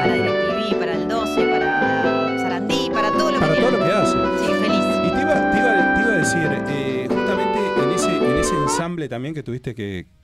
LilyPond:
<<
  \new Staff \with { instrumentName = "Flute" } { \time 4/4 \key g \major \tempo 4 = 136 fis''8 d''8 e''8 r4 e''8 fis''8 g''8~ | g''8 e''8 fis''8 r4 cis''4 d''8~ | d''8 e''4 b'8 d''8 e''4 g''8~ | g''2.~ g''8 r8 |
r1 | }
  \new Staff \with { instrumentName = "Harmonica" } { \time 4/4 \key g \major fis''8 d''8 e''8 r4 e''8 fis''8 g''8~ | g''8 e''8 fis''8 r4 cis''4 d''8~ | d''8 e''4 b'8 d''8 e''4 g''8~ | g''2.~ g''8 r8 |
b'8 a'8 b'8 d''8 e''8 d''8 c''8 b'8 | }
  \new Staff \with { instrumentName = "Nylon-string guitar" } { \time 4/4 \key g \major << { <b fis' a'>4 r8 <b fis' a'>4. <b fis' a'>8 r8 | <c' g' b'>8 <c' g' b'>4. <c' g' b'>4 <g bis eis'>4 | <fis b e'>8 r8 <fis b e'>4. <fis b e'>4. | <g c' e'>4 <g c' e'>4. <g c' e'>4. |
<b fis' a'>4. <b fis' a'>4 <b fis' a'>4. | } \\ { g2 d2 | a2 e4 r4 | c2 g,2 | d2 a,2 |
g2 d2 | } >> }
  \new Staff \with { instrumentName = "Upright bass" } { \clef bass \time 4/4 \key g \major g,,2 d,8 d,4. | a,,2 e,8 e,8 cis,4 | c,2 g,8 g,4. | d,2 a,,8 a,,4. |
g,,4. d,8 d,2 | }
  \new DrumStaff \with { instrumentName = "Drums" } \drummode { \time 4/4 <bd ss sn>8 sn8 sn8 <bd ss sn>8 <bd sn>8 sn8 <ss sn>8 <bd sn>8 | <bd sn>8 <ss sn>8 sn8 <bd sn>8 <bd ss sn>8 sn8 sn8 <bd sn>8 | <bd ss sn>8 sn8 sn8 <bd ss sn>8 <bd sn>8 sn8 <ss sn>8 <bd sn>8 | <bd sn>8 <ss sn>8 sn8 <bd sn>8 <bd ss sn>8 sn8 sn8 <bd sn>8 |
<bd ss sn>8 sn8 sn8 <bd ss sn>8 <bd sn>8 sn8 <ss sn>8 <bd sn>8 | }
>>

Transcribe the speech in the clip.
para DirecTV, para el 12, para Sarandí, para todo lo Para que todo tiene. lo que hace. Sí, feliz. Y te iba, te iba, te iba a decir, eh, justamente en ese, en ese ensamble también que tuviste que